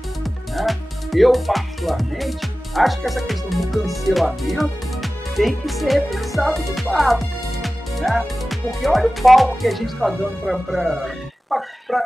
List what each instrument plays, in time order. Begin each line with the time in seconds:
0.04 analog synth bass G#1, supersaw synth F#4, open hi-hat
0.15 analog synth bass G#1, supersaw synth D#4, closed hi-hat
0.25 supersaw synth D#4, kick, closed hi-hat
0.36 supersaw synth F#4, cross-stick
0.47 analog synth bass F#1, supersaw synth D#4, open hi-hat
0.58 supersaw synth D#4, closed hi-hat
0.69 supersaw synth F#4, kick, clap, closed hi-hat
0.80 supersaw synth D#4
0.91 analog synth bass G#1, supersaw synth D#4, open hi-hat
1.02 supersaw synth D#4, closed hi-hat
1.12 supersaw synth D#5, kick, closed hi-hat
1.23 supersaw synth D#4
1.34 analog synth bass D#2, supersaw synth D#4, cross-stick, open hi-hat
1.45 supersaw synth A#4, closed hi-hat
1.56 supersaw synth D#4, kick, clap, closed hi-hat
1.67 supersaw synth D#4
1.78 analog synth bass D#2, supersaw synth A#4, cross-stick, open hi-hat
1.89 analog synth bass D#2, supersaw synth D#4, closed hi-hat
1.99 supersaw synth D#4, kick, closed hi-hat
2.10 supersaw synth G#4
2.21 analog synth bass C#2, supersaw synth D#4, clap, open hi-hat
2.32 supersaw synth D#4, closed hi-hat
2.43 supersaw synth G#4, kick, clap, closed hi-hat
2.54 supersaw synth D#4
2.65 analog synth bass D#1, supersaw synth D#4, open hi-hat
2.75 supersaw synth D#4, cross-stick, closed hi-hat
2.86 analog synth pad C#3 F#3 B3 D#4, violin section C#5, supersaw synth C#5, kick, closed hi-hat
2.97 supersaw synth F#4
3.08 analog synth bass B1, analog synth pad C#3 F#3 B3 D#4, supersaw synth F#4, cross-stick, open hi-hat
3.19 supersaw synth A#4, closed hi-hat
3.30 supersaw synth F#4, kick, clap, closed hi-hat
3.41 supersaw synth F#4
3.52 analog synth bass B1, supersaw synth G#4, cross-stick, open hi-hat
3.62 analog synth bass B1, analog synth pad C#3 F#3 B3 D#4, supersaw synth F#4, closed hi-hat
3.73 analog synth pad C#3 F#3 B3 D#4, supersaw synth F#4, violin section C#5, kick, closed hi-hat
3.84 analog synth pad C#3 F#3 B3 D#4, supersaw synth G#4, cross-stick
3.95 analog synth bass F#1, supersaw synth F#4, open hi-hat
4.06 analog synth pad C#3 F#3 B3 D#4, supersaw synth F#4, closed hi-hat
4.17 supersaw synth G#4, kick, clap, closed hi-hat
4.28 analog synth pad C#3 F#3 B3 D#4, supersaw synth F#4
4.39 analog synth bass B1, supersaw synth F#4, violin section A#4, open hi-hat
4.49 supersaw synth F#4, closed hi-hat
4.60 analog synth pad C#3 G#3 B3 F#4, supersaw synth F#5, kick, closed hi-hat
4.71 supersaw synth G#4
4.82 analog synth bass C#2, analog synth pad C#3 G#3 B3 F#4, supersaw synth G#4, cross-stick, open hi-hat
4.93 supersaw synth D#5, closed hi-hat
5.04 supersaw synth G#4, violin section B4, kick, clap, closed hi-hat
5.15 supersaw synth G#4
5.25 analog synth bass C#2, supersaw synth C#5, open hi-hat
5.36 analog synth bass C#2, analog synth pad C#3 G#3 B3 F#4, supersaw synth G#4, closed hi-hat
5.47 analog synth pad C#3 G#3 B3 F#4, supersaw synth G#4, kick, closed hi-hat
5.58 analog synth pad C#3 G#3 B3 F#4, supersaw synth C#5
5.69 analog synth bass B1, supersaw synth G#4, violin section A#4, clap, open hi-hat
5.80 analog synth pad C#3 G#3 B3 F#4, supersaw synth G#4, closed hi-hat
5.91 supersaw synth C#5, kick, clap, closed hi-hat
6.02 analog synth pad C#3 G#3 B3 F#4, supersaw synth G#4
6.12 analog synth bass C#2, supersaw synth G#4, open hi-hat
6.23 supersaw synth G#4, cross-stick, closed hi-hat
6.34 analog synth pad C#3 F3 A#3 F4, violin section F5, supersaw synth F5, kick, closed hi-hat
6.45 supersaw synth A#4
6.56 analog synth bass A#1, analog synth pad C#3 F3 A#3 F4, supersaw synth A#4, cross-stick, open hi-hat
6.67 supersaw synth C#5, closed hi-hat
6.78 supersaw synth A#4, kick, clap, closed hi-hat
6.89 supersaw synth A#4
6.99 analog synth bass A#1, supersaw synth A#4, cross-stick, open hi-hat
7.10 analog synth bass A#1, analog synth pad C#3 F3 A#3 F4, supersaw synth A#4, closed hi-hat
7.21 analog synth pad C#3 F3 A#3 F4, supersaw synth A#4, violin section F5, kick, closed hi-hat
7.32 analog synth pad C#3 F3 A#3 F4, supersaw synth A#4, cross-stick
7.43 analog synth bass G#1, supersaw synth A#4, open hi-hat
7.54 analog synth pad C#3 F3 A#3 F4, supersaw synth A#4, closed hi-hat
7.65 supersaw synth A#4, kick, clap, closed hi-hat
7.76 analog synth pad C#3 F3 A#3 F4, supersaw synth A#4
7.86 analog synth bass A#1, supersaw synth A#4, violin section C#5, open hi-hat
7.97 supersaw synth A#4, closed hi-hat
8.08 analog synth pad D#3 G#3 B3 F#4, supersaw synth D#5, kick, closed hi-hat
8.19 supersaw synth G#4
8.30 analog synth bass G#1, analog synth pad D#3 G#3 B3 F#4, supersaw synth G#4, cross-stick, open hi-hat
8.41 supersaw synth B4, closed hi-hat
8.52 supersaw synth G#4, violin section A#4, kick, clap, closed hi-hat
8.62 supersaw synth G#4
8.73 analog synth bass G#1, supersaw synth C#5, open hi-hat
8.84 analog synth bass G#1, analog synth pad D#3 G#3 B3 F#4, supersaw synth G#4, closed hi-hat
8.95 analog synth pad D#3 G#3 B3 F#4, supersaw synth G#4, kick, closed hi-hat
9.06 analog synth pad D#3 G#3 B3 F#4, supersaw synth F5, cross-stick
9.17 analog synth bass F#1, supersaw synth G#4, violin section A#4, clap, open hi-hat
9.28 analog synth pad D#3 G#3 B3 F#4, supersaw synth G#4, closed hi-hat
9.38 supersaw synth F#5, kick, clap, closed hi-hat
9.49 analog synth pad D#3 G#3 B3 F#4, supersaw synth G#4
9.60 analog synth bass G#2, supersaw synth G#4, open hi-hat
9.71 supersaw synth G#4, cross-stick, closed hi-hat
9.82 analog synth bass B1, synth arpeggio sound C#3, analog synth pad D#3 B3 C#4 F#4, violin section C#5, sub drop
10.03 analog synth pad D#3 B3 C#4 F#4, synth arpeggio sound F#3
10.15 synth arpeggio sound C#3
10.26 synth arpeggio sound B3
10.36 synth arpeggio sound C#3
10.58 analog synth pad D#3 B3 C#4 F#4, synth arpeggio sound F#3
10.69 synth arpeggio sound C#3, analog synth pad D#3 B3 C#4 F#4, violin section C#5
10.80 analog synth pad D#3 B3 C#4 F#4, synth arpeggio sound B3
10.91 synth arpeggio sound C#3
11.02 analog synth pad D#3 B3 C#4 F#4
11.12 synth arpeggio sound F#3
11.23 synth arpeggio sound C#3, analog synth pad D#3 B3 C#4 F#4